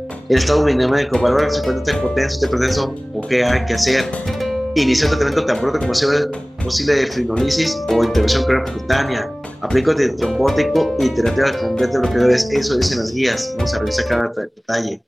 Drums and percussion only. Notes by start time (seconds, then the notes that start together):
0.10 riq, tombak tek, frame drum
0.36 riq, tombak dum, frame drum
0.49 riq, tombak ka
0.63 tombak ka
0.89 tombak tek, frame drum
1.14 riq, tombak dum, frame drum
1.27 riq, tombak ka
1.41 tombak ka
1.66 riq, tombak tek
1.92 riq, tombak dum, frame drum
2.06 riq, tombak ka
2.19 tombak ka
2.44 riq, tombak tek, frame drum
2.70 riq, tombak dum, frame drum
2.96 riq, tombak ka
3.23 riq, tombak tek
3.48 riq, tombak dum, frame drum
3.61 tombak ka
3.74 riq, tombak tek
3.87 riq, tombak ka
3.99 riq, tombak tek, frame drum
4.13 riq, tombak ka
4.25 riq, tombak dum, frame drum
4.39 riq, tombak ka
4.52 tombak ka
4.79 riq, frame drum
5.03 riq, tombak dum, frame drum
5.15 riq, tombak ka
5.30 tombak ka
5.55 riq, tombak tek, frame drum
5.80 riq, tombak dum, frame drum
5.94 riq, tombak ka
6.08 tombak ka
6.33 riq, tombak tek, frame drum
6.58 riq, tombak dum, frame drum
6.72 riq, tombak ka
6.84 tombak ka
7.10 riq, tombak tek, frame drum
7.36 riq, tombak dum, frame drum
7.49 riq, tombak ka
7.63 tombak ka
7.88 riq, tombak tek, frame drum
8.14 riq, tombak dum, frame drum
8.27 riq, tombak ka
8.40 tombak ka
8.66 riq, tombak tek, frame drum
8.91 riq, tombak dum, frame drum
9.04 riq, tombak ka
9.17 tombak ka
9.44 riq, tombak tek, frame drum
9.70 riq, tombak dum, frame drum
9.82 riq, tombak ka
9.96 riq, tombak tek
10.09 tombak ka
10.21 riq, tombak tek, frame drum
10.35 tombak ka
10.48 riq, frame drum, tombak dum
10.74 riq, tombak ka
11.00 riq, tombak tek, frame drum
11.25 riq, tombak dum, frame drum
11.52 riq
11.77 riq, tombak tek, frame drum
12.03 riq, frame drum, tombak dum
12.30 riq, tombak ka
12.55 riq, tombak tek, frame drum
12.81 riq, frame drum, tombak dum
13.08 riq
13.33 riq, tombak tek, frame drum
13.59 riq, frame drum, tombak dum
13.85 riq, tombak ka
14.12 tombak tek, frame drum